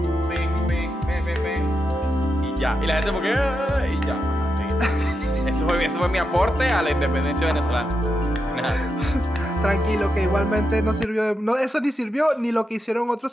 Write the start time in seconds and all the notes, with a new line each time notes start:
Already playing: D2 F3 A4 C5 D5
0.02 F3 C4 E4 A4 E5, shaker
0.24 shaker
0.36 D2, finger snap
0.56 A3, shaker
0.69 G3 C4 D4 E4 G4 G5, kick, shaker
0.90 A4, shaker
1.02 D2, kick
1.10 E5
1.23 shaker
1.36 A4, finger snap, shaker
1.56 D2 D4, shaker
1.89 C5, shaker
2.02 D2 C4, shaker
2.22 D4, shaker
2.35 D4
2.56 A1, shaker
2.69 C4 E4 A4, shaker
2.90 shaker
3.02 D1 A4, finger snap
3.22 D4, shaker
3.35 C4 E4 A4, kick, shaker
3.56 C5, shaker
3.69 D2 C4, kick
3.89 D4, shaker
4.02 D4, finger snap, shaker
4.22 D2, shaker
4.56 shaker
4.69 D2 A4, shaker
4.89 D4, shaker
5.22 A1 C5, shaker
5.36 C4 E4 G4, shaker
5.56 D4, shaker
5.69 D1 D4, finger snap
5.90 shaker
6.01 F3 C4 E4 F4 A4, kick, shaker
6.24 shaker
6.36 D2 A4, kick
6.56 D4, shaker
6.65 D5
6.69 finger snap, shaker
6.89 D2 C5, shaker
7.02 C4
7.23 D4, shaker
7.36 D2 D4, shaker
7.57 shaker
7.89 A1, shaker
8.02 C4 E4 F4 A4 B4, shaker
8.22 D4, shaker
8.36 D1, finger snap
8.56 C5, shaker
8.68 C4 E4 F4 B5, kick, shaker
8.89 D4, shaker
9.02 D2 D4, kick
9.23 shaker
9.36 finger snap, shaker
9.56 D2, shaker
9.69 A4
9.89 D4, shaker
10.02 D2, shaker
10.22 C5, shaker
10.36 C4
10.55 D2 D4, shaker
10.69 D4, shaker
10.90 shaker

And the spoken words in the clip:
pe, pe, pe, pe, pe, y ya. Y la gente como que, "Ah", y ya, bueno, nada, seguía. Eso fue, eso fue mi aporte a la independencia venezolana. Más nada. Tranquilo, que igualmente no sirvió, de- no, eso ni sirvió, ni lo que hicieron otros